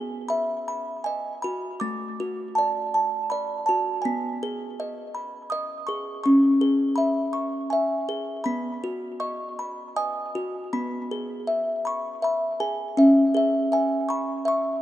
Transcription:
Already playing: B3 G#4 G#5
0.28 E5 B5
0.68 B5
1.04 D#5 G#5
1.42 F#4 B5
1.80 A3 D6
2.20 F#4
2.55 D5 A5
2.94 A5
3.30 D5 B5
3.66 F#4 A5
4.02 B3 G#5
4.43 G#4
4.80 D#5
5.15 B5
5.50 D#5 D#6
5.87 G#4 C#6
6.24 C#4 C#6
6.61 G#4
6.96 E5 B5
7.33 C#6
7.70 E5 G#5
8.09 G#4
8.44 B3 B5
8.84 F#4
9.20 D#5 C#6
9.59 B5
9.96 D#5 G#5 D#6
10.35 F#4
10.73 B3 B5
11.11 G#4
11.47 E5
11.85 B5 C#6
12.22 E5 B5
12.60 G#4 G#5
12.97 C#4 E5
13.34 G#4 E5
13.72 E5 G#5
14.09 B5 C#6
14.45 E5 C#6

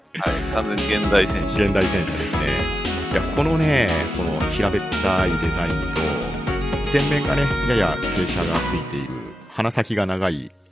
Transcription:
0.26 C#2 E3 G#3 B3 C#4 E4 G#4 C#5 G#5 E6, kick, closed hi-hat
0.39 F#4
0.51 E3 G#3 C#4 G#4, closed hi-hat
0.65 muted clean electric guitar stroke, closed hi-hat
0.77 C#2 E3 G#3 C#4 G#4, snare, closed hi-hat
0.91 B3
1.03 C#2 E3 G#3 C#4 E4 G#4, muted clean electric guitar stroke, kick, closed hi-hat
1.17 G#3
1.29 C#2 E3 G#3 C#4 A#4, kick, closed hi-hat
1.43 F#3
1.54 C#2 E3 G#3 C#4 G#4, muted clean electric guitar stroke, kick, closed hi-hat
1.68 F#3
1.80 C#2 E3 G#3 C#4 G#4, snare, closed hi-hat
1.95 G#3
2.06 D#2 E3 G#3 C#4 D#4, muted clean electric guitar stroke, open hi-hat
2.20 G#3
2.33 E2 E3 G#3 B3 E4 F#4 G#4 F#5, kick, closed hi-hat
2.48 G#4
2.58 E3 G#3 B3 C#4 F#4, kick, closed hi-hat
2.71 muted clean electric guitar stroke, closed hi-hat
2.84 E2 E3 G#3 B3 C#4 F#4, snare, closed hi-hat
2.98 B3
3.10 E2 E3 G#3 B3 C#4 E4 G#4, muted clean electric guitar stroke, kick, closed hi-hat
3.24 G#3
3.36 E2 E3 G#3 B3 F#4, kick, closed hi-hat
3.50 F#3
3.62 E2 E3 G#3 B3 C#4, muted clean electric guitar stroke, closed hi-hat
3.75 F#3
3.88 E2 E3 G#3 B3 F#4 G#4, snare, closed hi-hat
4.02 G#3
4.14 C#2 E3 G#3 B3 F#4, muted clean electric guitar stroke, open hi-hat
4.27 G#3
4.39 D#2 D#3 F#3 A#3 D#4 F#4 A#4 D#6, kick, closed hi-hat
4.54 F#4
4.65 D#3 F#3 A#3 C#4 F#4, closed hi-hat
4.79 muted clean electric guitar stroke, closed hi-hat
4.91 D#2 D#3 F#3 A#3 G#4 A#4, snare, closed hi-hat
5.05 A#3
5.17 D#2 D#3 F#3 A#3 D#4 G#4 A#4, muted clean electric guitar stroke, kick, closed hi-hat
5.30 G#3
5.42 D#2 D#3 F#3 A#3 G#4, kick, closed hi-hat
5.56 F#3
5.69 D#2 D#3 F#3 A#3 C#4, muted clean electric guitar stroke, kick, closed hi-hat
5.83 F#3
5.94 D#2 D#3 F#3 A#3 D#4 G#4 A#4, snare, closed hi-hat
6.08 G#3
6.21 E1 D#3 F#3 A#3 F#4, muted clean electric guitar stroke, open hi-hat
6.34 G#3
6.46 F#1 C#3 F#3 A#3 C#4 F#4 A#4 C#6, kick, closed hi-hat
6.61 G#4
6.72 C#3 F#3 A#3 C#4 G#4, kick, closed hi-hat
6.86 G#4, muted clean electric guitar stroke, closed hi-hat
6.98 F#1 C#3 F#3 A#3 F#4, snare, closed hi-hat
7.12 A#3
7.24 F#1 C#3 F#3 A#3 C#4 F#4 A#4, muted clean electric guitar stroke, kick, closed hi-hat
7.37 G#3
7.50 F#1 C#3 F#3 A#3 F#4, kick, closed hi-hat
7.63 F#3
7.76 F#1 C#3 F#3 A#3 F#4, muted clean electric guitar stroke, closed hi-hat
7.89 F#3
8.02 F#1 C#3 F#3 A#3 C#4 D#4 A#4, snare, closed hi-hat
8.15 G#3, snare
8.28 A#1 C#3 F#3 A#3 F#4, muted clean electric guitar stroke, snare, open hi-hat
8.41 G#3, snare, closed hi-hat
8.53 B1 B2 D#3 F#3 B3 D#4 F#4 B4, snare, clap

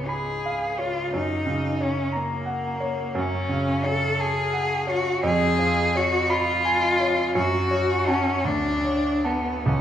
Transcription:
Already playing: C#2 G#2 C#5
0.07 G#4 B5
0.46 F5
0.79 F4 C#5
1.13 F#2 D#4
1.46 C#3
1.80 C#4 C#5
2.12 A#3 A#5
2.46 F#5
2.80 C#5
3.15 F#2 C#4
3.49 C#3
3.84 A4 C#5
4.19 G#4 A5
4.53 F#5
4.87 F#4 C#5
5.23 F2 G#4
5.59 F3
5.95 F#4 C#5
6.30 F4 B5
6.65 G#5
7.00 C#5
7.35 F#2 F#4
7.71 C#5
8.07 C#4 F#5 A5
8.44 D2 D4
8.84 C#5
9.25 B3 F#5 A5
9.66 C#2 C#4

